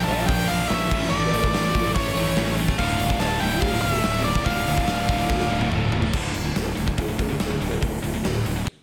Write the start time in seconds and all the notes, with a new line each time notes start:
0.04 A#1 F3 A5, open hi-hat
0.09 A#2 A#3 F4
0.19 A#2 F3
0.27 A#1 A#2 F3 D4 G5, kick, open hi-hat
0.48 A#1 A#2 F3 D4 F5, open hi-hat
0.62 A#2 F3
0.68 A#1 A#2 F3 C#4 E5, snare, open hi-hat
0.74 A#3
0.91 A1 A2 E3 A3, kick, crash
1.03 A2 E3
1.10 A1 A2 E3 A3 D5
1.33 A1 A2 E3, open hi-hat
1.44 A2 E3, kick
1.53 A1 A2 E3, snare, open hi-hat
1.58 A3
1.74 A1 A2 E3, kick, open hi-hat
1.84 A2 E3
1.94 A1 A2 E3 A3 C#5, kick, open hi-hat
2.16 A1 A2 E3 A3, open hi-hat
2.27 A2 E3
2.37 A1 A2 E3, snare, open hi-hat
2.58 A2 E3, open hi-hat
2.68 A2 E3, kick, snare
2.78 D1 D2 A2 D3 D4 F5, kick, open hi-hat
3.00 D1 D2 A2, open hi-hat
3.10 D2 A2, kick
3.20 D1 D2 A2 F4 A5, snare, open hi-hat
3.40 D1 D2 A2 D3 E4 G5, open hi-hat
3.53 D2 A2
3.60 D1 D2 A2 D4 F5, kick, open hi-hat
3.81 D1 D2 A2 A3 F5, open hi-hat
3.92 D2 A2 E5
4.04 D1 D2 A2, snare, open hi-hat
4.08 D3
4.24 D2 A2 A#3 D5, open hi-hat
4.35 D2 A2, kick, snare
4.45 D1 D2 A2 D3 D4 F5, kick, open hi-hat
4.67 D1 D2 A2, open hi-hat
4.77 D2 A2, kick, snare
4.88 D1 D2 A2, snare, open hi-hat
5.08 D1 D2 A2 D3, kick, open hi-hat
5.19 D2 A2
5.29 D1 D2 A2, kick, snare
5.40 snare
5.50 D1 D2 A2
5.61 D2 A2, high tom
5.72 D1 D2 A2 D3, mid tom
5.92 D2 A2, floor tom
6.02 D2 A2, floor tom
6.13 D1 D2 A2 D3, kick, crash
6.34 D1 D2 A2, open hi-hat
6.45 D2 A2
6.56 D1 D2 A2, snare, open hi-hat
6.77 D1 D2 A2, open hi-hat
6.88 D2 A2, kick
6.98 D1 D2 A2, kick, open hi-hat
7.09 D2 A2
7.19 D1 D2 A2, kick, open hi-hat
7.30 D2 A2
7.40 D1 D2 A2, snare, open hi-hat
7.52 D2 A2
7.61 D1 D2 A2, open hi-hat
7.73 D2 A2
7.81 D1 D2, kick, open hi-hat
7.85 D2 A2
8.04 D1 D2 A2, open hi-hat
8.15 D2 A2
8.25 D1 D2 A2, snare, open hi-hat
8.46 D1 D2 A2, open hi-hat
8.56 D2 A2